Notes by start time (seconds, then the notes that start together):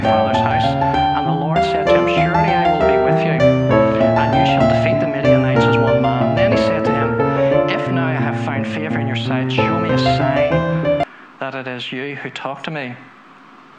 0.03 A2 C#5 E5 G5
0.33 A#2 A5
0.51 G5
0.64 C#3 F5
0.81 A5
0.93 D3 G5
1.25 E3
1.56 G3 F5
1.85 F3 F4 A4 D5
2.16 E3 F5
2.34 A5
2.48 F3 G5
2.65 F5
2.80 G3 G4 A#4 E5
3.08 E3
3.38 C3 D5
3.69 A2 E4 A4 C#5
4.00 A#2 E5
4.16 A5
4.32 C#3 G5
4.49 F5
4.60 A#2 E5
4.92 D3
5.24 C3 D5
5.55 A#2 D4 A#4
5.87 C3 D5
6.04 F5
6.20 A#2 E5
6.37 D5
6.51 A2 E4 A4 C#5
6.85 A#2 A4
7.02 A#4
7.19 C#3 A4
7.36 C#5
7.51 D3 F4 A4 D5
7.86 C3
8.19 A#2
8.55 A2
8.90 A#2
9.25 C3
9.58 A2 C4 A4
9.89 C3 C5
10.06 F5
10.19 D3 E5
10.36 D5
10.50 E3 C5
10.83 D3 D5
11.00 F5